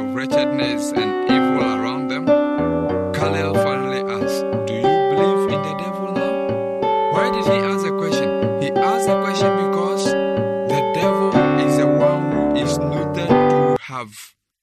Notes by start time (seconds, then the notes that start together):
Already playing: D2 C4
0.31 D4
0.62 D2
0.96 F#4
1.29 C4
1.60 D2 C4
2.27 D4
2.58 E2
2.89 F#2
3.21 G2
3.54 A2 G3
4.21 C#4
4.53 A2
4.84 G4
5.17 G3
5.48 A2 G3
6.16 C#4
6.49 A2
6.82 A4
7.15 G3
7.46 A2 G3
8.12 C#4
8.42 A2
8.76 G4
9.07 G3
9.40 A2 G3
10.05 C#4
10.37 A2
10.70 A4
11.02 G3
11.33 D2 D3 C4 D4 F#4
12.00 D4
12.31 D2
12.62 E2
12.96 F#2
13.28 G2 D3 B3 F4 G4